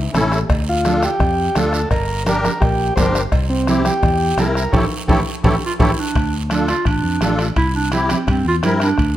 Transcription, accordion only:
0.13 0.39 C#4 medium
0.13 0.39 E4 medium
0.13 0.39 A4 loud
0.85 1.10 D4 medium
0.85 1.10 F4 medium
0.85 1.10 A4 medium
1.55 1.80 D4 medium
1.55 1.80 F4 medium
1.55 1.81 A4 medium
2.26 2.51 D4 medium
2.26 2.51 G4 medium
2.26 2.51 A#4 medium
2.97 3.22 D4 medium
2.97 3.22 G4 medium
2.97 3.22 A#4 medium
3.67 3.92 C4 medium
3.67 3.93 E4 medium
3.67 3.93 G4 medium
4.38 4.63 C4 medium
4.38 4.63 E4 medium
4.38 4.63 A#4 medium
4.74 4.86 E4 medium
4.74 4.85 G4 loud
4.74 4.86 A4 medium
5.09 5.21 E4 medium
5.09 5.21 G4 loud
5.09 5.21 A4 loud
5.44 5.56 E4 medium
5.44 5.56 G4 medium
5.44 5.56 A4 medium
5.79 5.91 E4 medium
5.79 5.91 G4 medium
5.79 5.91 A4 medium
6.50 6.75 D4 medium
6.50 6.75 F4 medium
6.50 6.76 A4 medium
7.21 7.46 D4 medium
7.21 7.47 F4 medium
7.21 7.47 A4 medium
7.92 8.17 C4 medium
7.92 8.17 E4 medium
7.92 8.17 G4 medium
8.63 8.88 C4 medium
8.63 8.89 E4 medium
8.63 8.89 A#4 medium

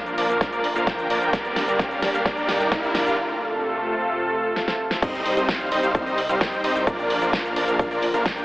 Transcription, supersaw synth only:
0.00 0.15 F3 medium
0.00 0.15 A#3 medium
0.00 0.15 D4 medium
0.00 0.15 A#4 medium
0.00 0.15 F5 medium
0.18 0.27 F3 medium
0.18 0.27 A#3 medium
0.18 0.27 D4 medium
0.18 0.27 A#4 medium
0.18 0.27 D5 loud
0.29 0.38 F3 medium
0.29 0.38 A#3 medium
0.29 0.38 D4 medium
0.29 0.38 A#4 medium
0.29 0.38 F5 medium
0.41 0.51 D4 medium
0.52 0.66 F3 medium
0.52 0.66 A#3 medium
0.52 0.66 D4 medium
0.52 0.66 A#4 medium
0.52 0.66 D5 loud
0.76 0.85 F3 medium
0.76 0.85 A#3 medium
0.76 0.85 D4 medium
0.76 0.85 A#4 medium
0.76 0.85 F5 medium
0.87 1.07 F3 medium
0.87 1.07 A#3 medium
0.87 1.07 G5 medium
1.10 1.19 F3 loud
1.10 1.19 A#3 medium
1.10 1.19 D4 medium
1.10 1.19 A#4 medium
1.10 1.19 D5 loud
1.22 1.30 F3 medium
1.22 1.30 A#3 medium
1.22 1.30 D4 medium
1.22 1.30 A#4 medium
1.22 1.30 G5 medium
1.33 1.65 G3 medium
1.68 1.78 G3 medium
1.68 1.78 A#3 medium
1.68 1.78 D4 medium
1.68 1.78 A#4 medium
1.68 1.78 D5 medium
1.79 2.00 D4 medium
1.79 2.00 A#4 medium
2.02 2.11 G3 medium
2.02 2.11 A#3 medium
2.02 2.11 D4 medium
2.02 2.11 A#4 medium
2.02 2.11 D5 medium
2.14 2.23 G3 medium
2.14 2.23 A#3 medium
2.14 2.23 D4 medium
2.14 2.23 A#4 medium
2.14 2.23 F5 medium
2.25 2.57 G3 medium
2.25 2.57 A#3 medium
2.25 2.57 D4 medium
2.25 2.57 A#4 medium
2.25 2.57 D5 medium
2.60 2.70 G3 medium
2.60 2.70 A#3 medium
2.60 2.70 D4 medium
2.60 2.70 A#4 medium
2.60 2.70 D5 medium
2.72 2.92 G3 medium
2.72 2.92 A#3 medium
2.72 2.92 D4 medium
2.72 2.92 A#4 medium
2.72 2.92 F5 medium
2.95 3.04 G3 medium
2.95 3.04 A#3 medium
2.95 3.04 D4 medium
2.95 3.04 A#4 medium
2.95 3.04 D5 loud
3.06 3.15 G3 medium
3.06 3.15 A#3 medium
3.06 3.15 D4 medium
3.06 3.15 A#4 medium
3.06 3.15 F5 medium
5.02 5.34 G3 medium
5.02 5.34 C4 medium
5.02 5.34 D#4 medium
5.02 5.34 C5 medium
5.02 5.34 D#5 loud
5.37 5.47 G3 loud
5.37 5.47 C4 medium
5.37 5.47 D#4 medium
5.37 5.47 C5 medium
5.37 5.47 D#5 loud
5.72 5.80 G3 medium
5.72 5.80 C4 medium
5.72 5.80 D#4 medium
5.72 5.80 C5 medium
5.72 5.80 D#5 loud
5.83 5.92 G3 medium
5.83 5.92 C4 medium
5.83 5.92 D#4 medium
5.83 5.92 C5 medium
5.83 5.92 F5 medium
5.95 6.05 G3 medium
5.95 6.05 C4 medium
5.95 6.05 D#4 medium
5.95 6.05 C5 medium
5.95 6.05 F5 medium
6.06 6.20 G3 loud
6.06 6.20 C4 medium
6.06 6.20 D#4 medium
6.06 6.20 C5 medium
6.06 6.20 D#5 loud
6.29 6.39 G3 medium
6.29 6.39 C4 medium
6.29 6.39 D#4 medium
6.29 6.39 C5 medium
6.29 6.39 F5 medium
6.41 6.61 G3 medium
6.41 6.61 C4 medium
6.41 6.61 D#4 medium
6.41 6.61 C5 medium
6.41 6.61 G5 loud
6.64 6.73 G3 loud
6.64 6.73 C4 medium
6.64 6.73 D#4 medium
6.64 6.73 C5 medium
6.64 6.73 D#5 loud
6.75 6.84 G3 medium
6.75 6.84 C4 medium
6.75 6.84 D#4 medium
6.75 6.84 C5 medium
6.75 6.84 G5 medium
6.87 7.19 F3 medium
6.87 7.19 A#3 medium
6.87 7.19 D4 medium
6.87 7.19 A#4 medium
6.87 7.19 D5 loud
7.22 7.31 F3 loud
7.22 7.31 A#3 medium
7.22 7.31 D4 medium
7.22 7.31 A#4 medium
7.22 7.31 D5 loud
7.33 7.54 F3 medium
7.33 7.54 A#3 medium
7.33 7.54 D4 medium
7.33 7.54 A#4 medium
7.33 7.54 F5 medium
7.56 7.65 F3 medium
7.56 7.65 A#3 medium
7.56 7.65 D4 medium
7.56 7.65 A#4 medium
7.56 7.65 D5 loud
7.68 7.77 F3 medium
7.68 7.77 A#3 medium
7.68 7.77 D4 medium
7.68 7.77 A#4 medium
7.68 7.77 F5 medium
7.79 7.89 F3 medium
7.79 7.89 A#3 medium
7.79 7.89 D4 medium
7.79 7.89 A#4 medium
7.91 8.05 F3 medium
7.91 8.05 A#3 medium
7.91 8.05 D4 medium
7.91 8.05 A#4 medium
7.91 8.05 D5 loud
8.14 8.24 F3 medium
8.14 8.24 A#3 medium
8.14 8.24 D4 medium
8.14 8.24 A#4 medium
8.14 8.24 F5 medium

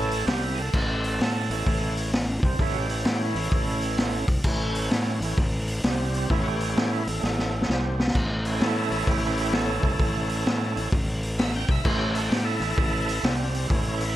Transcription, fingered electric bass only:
0.00 0.24 A1 medium
0.27 0.71 C2 medium
0.73 1.17 A1 medium
1.20 1.48 A2 medium
1.50 1.65 A1 medium
1.66 2.39 A1 loud
2.43 2.58 C2 loud
2.59 3.03 A1 loud
3.05 3.34 A2 medium
3.35 3.51 A1 medium
3.52 4.25 A1 medium
4.28 4.43 C2 loud
4.44 4.88 A1 loud
4.91 5.19 A2 loud
5.21 5.36 A1 medium
5.37 5.81 A1 loud
5.84 6.27 C2 medium
6.30 6.73 A1 loud
6.77 7.05 A2 medium
7.07 7.22 A1 medium
7.23 7.66 A1 loud
7.69 8.12 C2 medium
8.15 8.58 A1 loud
8.61 8.89 A2 medium
8.91 9.06 A1 medium
9.07 9.80 A1 medium
9.83 9.98 C2 medium
9.99 10.43 A1 loud
10.46 10.74 A2 medium
10.77 10.92 A1 medium
10.92 11.65 A1 medium
11.69 11.84 C2 loud
11.85 12.28 A1 loud
12.31 12.59 A2 medium
12.60 12.76 A1 medium
12.77 13.21 A1 loud
13.23 13.67 C2 loud
13.70 14.13 A1 loud

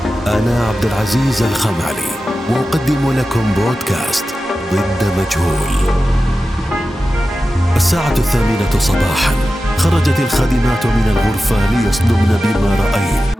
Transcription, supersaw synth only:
0.00 2.23 F2 medium
0.00 2.23 G#3 medium
0.00 2.23 D#4 medium
0.00 2.23 C5 medium
0.05 6.67 G4 medium
2.27 6.68 F3 medium
2.27 6.68 A#3 medium
2.27 6.68 C#4 medium
2.27 6.68 C#5 loud
6.72 11.12 D#3 medium
6.72 11.12 G#3 medium
6.72 11.12 C4 medium
6.72 8.92 F4 loud
8.94 13.34 G5 loud
11.16 13.34 C#3 medium
11.16 13.34 G3 medium
11.16 13.34 A#3 medium

